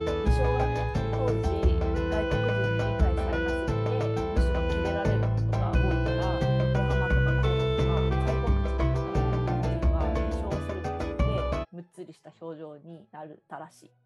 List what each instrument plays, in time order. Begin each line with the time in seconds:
Already playing: upright bass E2, nylon-string guitar E3, alto saxophone A4
0.06 nylon-string guitar B3 D4 G#4, cavaquinho G#4 B4 D5, pandeiro, tamborim, shaker, surdo
0.26 upright bass A#1, alto saxophone G#4, pandeiro, shaker, surdo
0.44 cavaquinho G#4 B4 D5, pandeiro, tamborim, shaker
0.59 nylon-string guitar B3 D4 G#4, cavaquinho E4 G#4 B4 D5, pandeiro, tamborim, shaker
0.75 cavaquinho G#4 B4 D5, pandeiro, shaker, surdo
0.94 upright bass A1, nylon-string guitar A2 G3 C4 E4, cavaquinho A4 C5 E5 G5, alto saxophone A4, pandeiro, shaker, surdo
1.12 cavaquinho C5 E5 G5, pandeiro, tamborim, shaker
1.28 nylon-string guitar G3 C4 E4, muted cavaquinho stroke, pandeiro, tamborim, shaker
1.44 upright bass E2, cavaquinho C5 E5 G5, pandeiro, shaker, surdo
1.63 upright bass E2, nylon-string guitar E3, pandeiro, tamborim, shaker, surdo
1.81 nylon-string guitar G3 C4 E4, cavaquinho C5 E5 G5, pandeiro, tamborim, shaker
1.94 cavaquinho A4 C5 E5 G5, alto saxophone B4, pandeiro, shaker, surdo
2.12 cavaquinho C5 E5 G5, pandeiro, shaker, surdo
2.31 upright bass A1, nylon-string guitar A2 G3 C4 E4, cavaquinho A4 C5 E5 G5, pandeiro, tamborim, shaker, surdo
2.48 cavaquinho C5 E5 G5, pandeiro, tamborim, shaker
2.64 nylon-string guitar G3 C4 E4, muted cavaquinho stroke, pandeiro
2.79 cavaquinho C5 E5 G5, pandeiro, tamborim, shaker, surdo
2.99 upright bass E2, nylon-string guitar E3, alto saxophone A4, pandeiro, shaker, surdo
3.17 nylon-string guitar G3 C4 E4, cavaquinho C5 E5 G5, pandeiro, tamborim, shaker
3.33 cavaquinho A4 C5 E5 G5, alto saxophone B4, pandeiro, tamborim
3.48 cavaquinho C5 E5 G5, pandeiro, shaker, surdo
3.68 upright bass A1, nylon-string guitar A2 G3 C4 E4, cavaquinho A4 C5 E5 G5, alto saxophone A4, pandeiro, shaker, surdo
3.86 cavaquinho C5 E5 G5, pandeiro, tamborim, shaker
4.00 muted cavaquinho stroke, pandeiro, tamborim, shaker
4.16 upright bass E2, nylon-string guitar G3 C4 E4, cavaquinho C5 E5 G5, pandeiro, shaker, surdo
4.36 upright bass E2, nylon-string guitar E3, alto saxophone B4, pandeiro, tamborim, shaker, surdo
4.54 cavaquinho C5 E5 G5, pandeiro, tamborim, shaker
4.69 nylon-string guitar G3 C4 E4, cavaquinho A4 C5 E5 G5, pandeiro, shaker
4.85 cavaquinho C5 E5 G5, pandeiro, shaker, surdo
5.05 upright bass A1, nylon-string guitar A2 G3 C4 E4, cavaquinho A4 C5 E5 G5, pandeiro, tamborim, shaker, surdo
5.22 cavaquinho C5 E5 G5, pandeiro, tamborim, shaker
5.37 muted cavaquinho stroke, pandeiro
5.52 nylon-string guitar G3 C4 E4, cavaquinho C5 E5 G5, pandeiro, tamborim, shaker, surdo
5.73 upright bass B1, nylon-string guitar E3, alto saxophone B4, pandeiro, shaker, surdo
5.91 cavaquinho C5 E5 G5, pandeiro, tamborim, shaker
6.05 nylon-string guitar G3 C4 E4, cavaquinho A4 C5 E5 G5, alto saxophone C5, pandeiro, tamborim
6.21 cavaquinho C5 E5 G5, pandeiro, shaker, surdo
6.41 upright bass C2, nylon-string guitar C3 G3 B3 E4, cavaquinho G4 C5 E5, pandeiro, low agogo, shaker, surdo
6.60 pandeiro, tamborim, shaker
6.74 nylon-string guitar G3 B3 E4, alto saxophone B4, pandeiro, tamborim, low agogo, shaker
6.90 cavaquinho G4 B4 C5 E5, pandeiro, shaker, surdo
7.09 upright bass C2, nylon-string guitar G2, pandeiro, tamborim, high agogo, shaker, surdo
7.27 nylon-string guitar G3 B3 E4, cavaquinho B4 C5 E5, pandeiro, tamborim, shaker
7.42 cavaquinho G4 B4 C5 E5, alto saxophone A4, pandeiro, high agogo, shaker
7.58 cavaquinho B4 C5 E5, pandeiro, shaker, surdo
7.77 upright bass C2, nylon-string guitar C3 G3 E4, cavaquinho G4 B4 C5 E5, pandeiro, tamborim, shaker, surdo
7.97 pandeiro, tamborim, shaker
8.10 cavaquinho G4 B4 C5 E5, alto saxophone G4, pandeiro, low agogo
8.27 nylon-string guitar G3 B3 E4, cavaquinho G4 B4 C5 E5, pandeiro, tamborim, shaker, surdo
8.47 upright bass G2, nylon-string guitar G2, pandeiro, high agogo, shaker, surdo
8.63 cavaquinho B4 C5 E5, pandeiro, tamborim, shaker
8.78 upright bass C2, nylon-string guitar G3 B3 E4, alto saxophone E4, cavaquinho G4 B4 C5 E5, pandeiro, tamborim, high agogo
8.95 alto saxophone G4, cavaquinho B4 C5 E5, pandeiro, shaker, surdo
9.14 upright bass B1, nylon-string guitar B2 F3 A3 D4, cavaquinho D4 A4 B4 F5, pandeiro, low agogo, shaker, surdo
9.33 pandeiro, tamborim, shaker
9.47 nylon-string guitar F3 A3 D4, alto saxophone F4, pandeiro, tamborim, low agogo
9.63 cavaquinho D4 A4 B4 F5, alto saxophone E4, pandeiro, shaker, surdo
9.82 upright bass D#2, nylon-string guitar B2, pandeiro, tamborim, high agogo, shaker, surdo
10.00 nylon-string guitar F3 A3 D4, cavaquinho A4 B4 F5, pandeiro, tamborim, shaker
10.15 cavaquinho D4 A4 B4 F5, pandeiro, high agogo, shaker, surdo
10.31 cavaquinho A4 B4 F5, pandeiro, shaker, surdo
10.50 upright bass E2, nylon-string guitar E3 B3 D4 G#4, cavaquinho E4 G#4 B4 D5, pandeiro, tamborim, shaker, surdo
10.69 pandeiro, tamborim, shaker
10.84 nylon-string guitar B3 D4 G#4, cavaquinho E4 G#4 B4 D5, pandeiro, low agogo, shaker
11.00 nylon-string guitar B3 D4 G#4, cavaquinho E4 G#4 B4 D5, pandeiro, tamborim, shaker, surdo
11.19 upright bass B1, nylon-string guitar B2, alto saxophone D5, pandeiro, high agogo, shaker, surdo
11.38 cavaquinho G#4 B4 D5, pandeiro, tamborim, shaker
11.52 upright bass E2, nylon-string guitar B3 D4 G#4, cavaquinho E4 G#4 B4 D5, alto saxophone E5, pandeiro, tamborim, high agogo, shaker